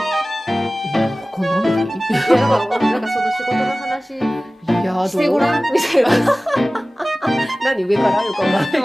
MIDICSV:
0, 0, Header, 1, 5, 480
1, 0, Start_track
1, 0, Tempo, 466200
1, 977, Time_signature, 4, 2, 24, 8
1, 9032, End_track
2, 0, Start_track
2, 0, Title_t, "Violin"
2, 0, Program_c, 0, 40
2, 18, Note_on_c, 0, 82, 81
2, 138, Note_on_c, 0, 79, 67
2, 154, Note_off_c, 0, 82, 0
2, 257, Note_on_c, 0, 81, 70
2, 273, Note_off_c, 0, 79, 0
2, 495, Note_on_c, 0, 79, 69
2, 510, Note_off_c, 0, 81, 0
2, 1333, Note_off_c, 0, 79, 0
2, 8190, Note_on_c, 0, 82, 76
2, 8434, Note_on_c, 0, 84, 78
2, 8449, Note_off_c, 0, 82, 0
2, 8589, Note_off_c, 0, 84, 0
2, 8595, Note_on_c, 0, 80, 56
2, 8655, Note_on_c, 0, 81, 77
2, 8670, Note_off_c, 0, 80, 0
2, 9016, Note_off_c, 0, 81, 0
2, 9032, End_track
3, 0, Start_track
3, 0, Title_t, "Bandoneon"
3, 0, Program_c, 1, 23
3, 0, Note_on_c, 1, 75, 70
3, 209, Note_off_c, 1, 75, 0
3, 1462, Note_on_c, 1, 73, 72
3, 1680, Note_off_c, 1, 73, 0
3, 1686, Note_on_c, 1, 76, 67
3, 1800, Note_off_c, 1, 76, 0
3, 1821, Note_on_c, 1, 79, 70
3, 1872, Note_off_c, 1, 79, 0
3, 1947, Note_on_c, 1, 81, 68
3, 1997, Note_off_c, 1, 81, 0
3, 2060, Note_on_c, 1, 81, 82
3, 2167, Note_off_c, 1, 81, 0
3, 2194, Note_on_c, 1, 78, 75
3, 2405, Note_off_c, 1, 78, 0
3, 2436, Note_on_c, 1, 83, 78
3, 2646, Note_off_c, 1, 83, 0
3, 2663, Note_on_c, 1, 81, 69
3, 2714, Note_off_c, 1, 81, 0
3, 2791, Note_on_c, 1, 78, 73
3, 2839, Note_off_c, 1, 78, 0
3, 2904, Note_on_c, 1, 81, 75
3, 3008, Note_off_c, 1, 81, 0
3, 3142, Note_on_c, 1, 78, 68
3, 4057, Note_off_c, 1, 78, 0
3, 5322, Note_on_c, 1, 74, 52
3, 5428, Note_off_c, 1, 74, 0
3, 5561, Note_on_c, 1, 77, 64
3, 5668, Note_off_c, 1, 77, 0
3, 5690, Note_on_c, 1, 81, 72
3, 5740, Note_off_c, 1, 81, 0
3, 5800, Note_on_c, 1, 82, 69
3, 5852, Note_off_c, 1, 82, 0
3, 5926, Note_on_c, 1, 82, 75
3, 6031, Note_off_c, 1, 82, 0
3, 7255, Note_on_c, 1, 75, 62
3, 7358, Note_off_c, 1, 75, 0
3, 7482, Note_on_c, 1, 79, 67
3, 7588, Note_off_c, 1, 79, 0
3, 7596, Note_on_c, 1, 82, 80
3, 7648, Note_off_c, 1, 82, 0
3, 7708, Note_on_c, 1, 84, 80
3, 7763, Note_off_c, 1, 84, 0
3, 7832, Note_on_c, 1, 82, 67
3, 7939, Note_off_c, 1, 82, 0
3, 9032, End_track
4, 0, Start_track
4, 0, Title_t, "String section"
4, 0, Program_c, 2, 48
4, 493, Note_on_c, 2, 55, 43
4, 496, Note_on_c, 2, 63, 38
4, 497, Note_on_c, 2, 65, 42
4, 697, Note_off_c, 2, 55, 0
4, 698, Note_off_c, 2, 63, 0
4, 699, Note_off_c, 2, 65, 0
4, 968, Note_on_c, 2, 57, 73
4, 972, Note_on_c, 2, 61, 64
4, 973, Note_on_c, 2, 67, 81
4, 1173, Note_off_c, 2, 57, 0
4, 1175, Note_off_c, 2, 61, 0
4, 1176, Note_off_c, 2, 67, 0
4, 1686, Note_on_c, 2, 57, 43
4, 1692, Note_on_c, 2, 61, 36
4, 1692, Note_on_c, 2, 67, 48
4, 1889, Note_off_c, 2, 57, 0
4, 1892, Note_off_c, 2, 61, 0
4, 1892, Note_off_c, 2, 67, 0
4, 2411, Note_on_c, 2, 57, 42
4, 2415, Note_on_c, 2, 61, 38
4, 2415, Note_on_c, 2, 67, 46
4, 2612, Note_off_c, 2, 57, 0
4, 2613, Note_off_c, 2, 61, 0
4, 2613, Note_off_c, 2, 67, 0
4, 2884, Note_on_c, 2, 57, 65
4, 2886, Note_on_c, 2, 62, 63
4, 2890, Note_on_c, 2, 66, 80
4, 3087, Note_off_c, 2, 57, 0
4, 3088, Note_off_c, 2, 62, 0
4, 3090, Note_off_c, 2, 66, 0
4, 3613, Note_on_c, 2, 57, 39
4, 3616, Note_on_c, 2, 62, 37
4, 3619, Note_on_c, 2, 66, 45
4, 3812, Note_off_c, 2, 57, 0
4, 3814, Note_off_c, 2, 62, 0
4, 3815, Note_off_c, 2, 66, 0
4, 4337, Note_on_c, 2, 57, 38
4, 4337, Note_on_c, 2, 62, 33
4, 4340, Note_on_c, 2, 66, 46
4, 4541, Note_off_c, 2, 57, 0
4, 4541, Note_off_c, 2, 62, 0
4, 4542, Note_off_c, 2, 66, 0
4, 4820, Note_on_c, 2, 58, 62
4, 4821, Note_on_c, 2, 62, 57
4, 4825, Note_on_c, 2, 65, 71
4, 5025, Note_off_c, 2, 58, 0
4, 5026, Note_off_c, 2, 62, 0
4, 5028, Note_off_c, 2, 65, 0
4, 5552, Note_on_c, 2, 58, 44
4, 5555, Note_on_c, 2, 62, 37
4, 5559, Note_on_c, 2, 65, 47
4, 5754, Note_off_c, 2, 58, 0
4, 5755, Note_off_c, 2, 62, 0
4, 5757, Note_off_c, 2, 65, 0
4, 6277, Note_on_c, 2, 58, 41
4, 6279, Note_on_c, 2, 62, 37
4, 6281, Note_on_c, 2, 65, 47
4, 6476, Note_off_c, 2, 58, 0
4, 6477, Note_off_c, 2, 62, 0
4, 6478, Note_off_c, 2, 65, 0
4, 6756, Note_on_c, 2, 58, 69
4, 6756, Note_on_c, 2, 60, 62
4, 6759, Note_on_c, 2, 63, 74
4, 6956, Note_off_c, 2, 58, 0
4, 6957, Note_off_c, 2, 60, 0
4, 6958, Note_off_c, 2, 63, 0
4, 7481, Note_on_c, 2, 58, 43
4, 7482, Note_on_c, 2, 60, 41
4, 7484, Note_on_c, 2, 63, 45
4, 7677, Note_off_c, 2, 58, 0
4, 7677, Note_off_c, 2, 60, 0
4, 7679, Note_off_c, 2, 63, 0
4, 8197, Note_on_c, 2, 58, 46
4, 8197, Note_on_c, 2, 60, 40
4, 8201, Note_on_c, 2, 63, 49
4, 8391, Note_off_c, 2, 58, 0
4, 8392, Note_off_c, 2, 60, 0
4, 8393, Note_off_c, 2, 63, 0
4, 8670, Note_on_c, 2, 54, 72
4, 8670, Note_on_c, 2, 60, 65
4, 8675, Note_on_c, 2, 62, 78
4, 8867, Note_off_c, 2, 54, 0
4, 8867, Note_off_c, 2, 60, 0
4, 8869, Note_off_c, 2, 62, 0
4, 9032, End_track
5, 0, Start_track
5, 0, Title_t, "Nylon-string guitar"
5, 0, Program_c, 3, 24
5, 482, Note_on_c, 3, 43, 58
5, 485, Note_on_c, 3, 51, 54
5, 485, Note_on_c, 3, 55, 50
5, 490, Note_on_c, 3, 65, 59
5, 491, Note_on_c, 3, 67, 65
5, 492, Note_on_c, 3, 58, 61
5, 664, Note_off_c, 3, 43, 0
5, 665, Note_off_c, 3, 51, 0
5, 665, Note_off_c, 3, 55, 0
5, 668, Note_off_c, 3, 65, 0
5, 668, Note_off_c, 3, 67, 0
5, 669, Note_off_c, 3, 58, 0
5, 963, Note_on_c, 3, 45, 71
5, 968, Note_on_c, 3, 52, 62
5, 969, Note_on_c, 3, 55, 66
5, 970, Note_on_c, 3, 61, 74
5, 975, Note_on_c, 3, 64, 75
5, 1062, Note_off_c, 3, 45, 0
5, 1065, Note_off_c, 3, 52, 0
5, 1065, Note_off_c, 3, 55, 0
5, 1066, Note_off_c, 3, 61, 0
5, 1068, Note_off_c, 3, 64, 0
5, 1683, Note_on_c, 3, 45, 59
5, 1689, Note_on_c, 3, 52, 61
5, 1689, Note_on_c, 3, 55, 58
5, 1691, Note_on_c, 3, 64, 62
5, 1692, Note_on_c, 3, 61, 59
5, 1860, Note_off_c, 3, 45, 0
5, 1863, Note_off_c, 3, 52, 0
5, 1863, Note_off_c, 3, 55, 0
5, 1864, Note_off_c, 3, 64, 0
5, 1865, Note_off_c, 3, 61, 0
5, 2391, Note_on_c, 3, 45, 57
5, 2397, Note_on_c, 3, 52, 64
5, 2399, Note_on_c, 3, 55, 65
5, 2401, Note_on_c, 3, 61, 57
5, 2407, Note_on_c, 3, 64, 59
5, 2574, Note_off_c, 3, 45, 0
5, 2577, Note_off_c, 3, 52, 0
5, 2578, Note_off_c, 3, 55, 0
5, 2579, Note_off_c, 3, 61, 0
5, 2582, Note_off_c, 3, 64, 0
5, 2881, Note_on_c, 3, 50, 63
5, 2885, Note_on_c, 3, 62, 66
5, 2887, Note_on_c, 3, 57, 67
5, 2888, Note_on_c, 3, 66, 80
5, 2976, Note_off_c, 3, 50, 0
5, 2978, Note_off_c, 3, 62, 0
5, 2979, Note_off_c, 3, 57, 0
5, 2980, Note_off_c, 3, 66, 0
5, 3611, Note_on_c, 3, 50, 47
5, 3612, Note_on_c, 3, 57, 49
5, 3612, Note_on_c, 3, 62, 48
5, 3619, Note_on_c, 3, 66, 59
5, 3783, Note_off_c, 3, 50, 0
5, 3784, Note_off_c, 3, 57, 0
5, 3784, Note_off_c, 3, 62, 0
5, 3788, Note_off_c, 3, 66, 0
5, 4325, Note_on_c, 3, 50, 50
5, 4332, Note_on_c, 3, 57, 54
5, 4335, Note_on_c, 3, 62, 57
5, 4337, Note_on_c, 3, 66, 54
5, 4507, Note_off_c, 3, 50, 0
5, 4510, Note_off_c, 3, 57, 0
5, 4512, Note_off_c, 3, 62, 0
5, 4513, Note_off_c, 3, 66, 0
5, 4816, Note_on_c, 3, 46, 62
5, 4820, Note_on_c, 3, 58, 60
5, 4821, Note_on_c, 3, 53, 68
5, 4821, Note_on_c, 3, 62, 66
5, 4826, Note_on_c, 3, 65, 67
5, 4912, Note_off_c, 3, 46, 0
5, 4914, Note_off_c, 3, 58, 0
5, 4915, Note_off_c, 3, 53, 0
5, 4915, Note_off_c, 3, 62, 0
5, 4917, Note_off_c, 3, 65, 0
5, 5547, Note_on_c, 3, 53, 53
5, 5548, Note_on_c, 3, 58, 52
5, 5549, Note_on_c, 3, 46, 49
5, 5552, Note_on_c, 3, 62, 51
5, 5557, Note_on_c, 3, 65, 56
5, 5723, Note_off_c, 3, 53, 0
5, 5724, Note_off_c, 3, 46, 0
5, 5724, Note_off_c, 3, 58, 0
5, 5726, Note_off_c, 3, 62, 0
5, 5728, Note_off_c, 3, 65, 0
5, 6262, Note_on_c, 3, 46, 53
5, 6265, Note_on_c, 3, 53, 62
5, 6270, Note_on_c, 3, 62, 64
5, 6272, Note_on_c, 3, 58, 60
5, 6272, Note_on_c, 3, 65, 65
5, 6441, Note_off_c, 3, 46, 0
5, 6443, Note_off_c, 3, 53, 0
5, 6445, Note_off_c, 3, 62, 0
5, 6446, Note_off_c, 3, 58, 0
5, 6446, Note_off_c, 3, 65, 0
5, 6748, Note_on_c, 3, 48, 69
5, 6754, Note_on_c, 3, 51, 70
5, 6757, Note_on_c, 3, 60, 62
5, 6760, Note_on_c, 3, 58, 67
5, 6761, Note_on_c, 3, 67, 76
5, 6843, Note_off_c, 3, 48, 0
5, 6846, Note_off_c, 3, 51, 0
5, 6847, Note_off_c, 3, 60, 0
5, 6849, Note_off_c, 3, 58, 0
5, 6849, Note_off_c, 3, 67, 0
5, 7476, Note_on_c, 3, 48, 50
5, 7476, Note_on_c, 3, 51, 60
5, 7480, Note_on_c, 3, 58, 60
5, 7483, Note_on_c, 3, 60, 54
5, 7485, Note_on_c, 3, 67, 49
5, 7647, Note_off_c, 3, 48, 0
5, 7647, Note_off_c, 3, 51, 0
5, 7649, Note_off_c, 3, 58, 0
5, 7651, Note_off_c, 3, 60, 0
5, 7652, Note_off_c, 3, 67, 0
5, 8182, Note_on_c, 3, 48, 56
5, 8192, Note_on_c, 3, 51, 54
5, 8193, Note_on_c, 3, 58, 55
5, 8195, Note_on_c, 3, 60, 61
5, 8197, Note_on_c, 3, 67, 64
5, 8356, Note_off_c, 3, 48, 0
5, 8362, Note_off_c, 3, 51, 0
5, 8362, Note_off_c, 3, 58, 0
5, 8363, Note_off_c, 3, 60, 0
5, 8364, Note_off_c, 3, 67, 0
5, 8657, Note_on_c, 3, 50, 67
5, 8669, Note_on_c, 3, 60, 81
5, 8670, Note_on_c, 3, 57, 69
5, 8672, Note_on_c, 3, 66, 64
5, 8752, Note_off_c, 3, 50, 0
5, 8757, Note_off_c, 3, 60, 0
5, 8758, Note_off_c, 3, 57, 0
5, 8759, Note_off_c, 3, 66, 0
5, 9032, End_track
0, 0, End_of_file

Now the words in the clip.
いや、わかんない。何のふり？いや、だから、なんかその仕事の話いや、してごらん？みたいな。何上からよくわかんないけど。